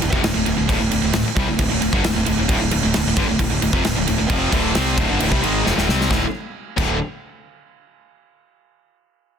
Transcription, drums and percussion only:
0.02 crash
0.13 kick
0.24 snare, crash
0.46 crash
0.69 kick, crash
0.91 crash
1.13 snare, crash
1.37 kick, crash
1.59 kick, crash
1.82 crash
1.93 kick
2.04 snare, crash
2.26 crash
2.49 kick, crash
2.71 crash
2.94 snare, crash
3.17 kick, crash
3.39 kick, crash
3.62 crash
3.73 kick
3.85 snare, crash
4.07 crash
4.30 kick, crash
4.52 kick, crash
4.75 snare, crash
4.98 kick, crash
5.20 crash
5.32 kick
5.44 crash
5.66 snare
5.78 snare
5.89 snare
6.01 snare
6.11 kick, snare
6.78 kick, crash

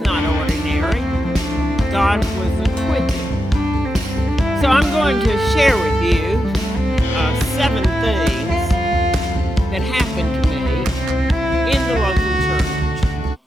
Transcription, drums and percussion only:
0.05 kick, floor tom, crash
0.27 floor tom
0.49 kick, snare, floor tom, tambourine
0.70 floor tom
0.92 kick, floor tom
1.13 floor tom
1.35 kick, snare, floor tom, tambourine
1.57 floor tom
1.78 kick, floor tom
2.00 floor tom
2.22 kick, snare, floor tom, tambourine
2.44 floor tom
2.65 kick, floor tom
2.87 floor tom
3.09 kick, snare, floor tom, tambourine
3.30 floor tom
3.52 kick, floor tom
3.73 floor tom
3.95 kick, snare, floor tom, tambourine
4.17 floor tom
4.38 kick, floor tom
4.60 floor tom
4.82 kick, snare, floor tom, tambourine
5.03 floor tom
5.25 kick, floor tom
5.47 floor tom
5.68 kick, snare, floor tom, tambourine
5.90 floor tom
6.12 kick, floor tom
6.33 floor tom
6.55 kick, snare, floor tom, tambourine
6.77 floor tom
6.98 kick, floor tom, crash
7.20 floor tom
7.41 kick, snare, clap, floor tom
7.63 clap, floor tom
7.84 kick, floor tom
8.06 floor tom
8.27 kick, snare, clap, floor tom
8.49 floor tom
8.70 kick, floor tom
8.92 floor tom
9.14 kick, snare, clap, floor tom
9.36 floor tom
9.57 kick, floor tom
9.79 floor tom
10.00 kick, snare, clap, floor tom
10.22 floor tom
10.44 kick, floor tom
10.65 floor tom
10.87 kick, snare, clap, floor tom
11.08 clap, floor tom
11.30 kick, floor tom
11.52 floor tom
11.73 kick, snare, clap, floor tom
11.95 floor tom
12.17 kick, floor tom
12.39 floor tom
12.60 kick, snare, clap, floor tom
12.82 floor tom
13.03 kick, floor tom
13.25 floor tom

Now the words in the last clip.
not ordinary. God was equipping. So I'm going to share with you uh, seven things that happened to me in the local church,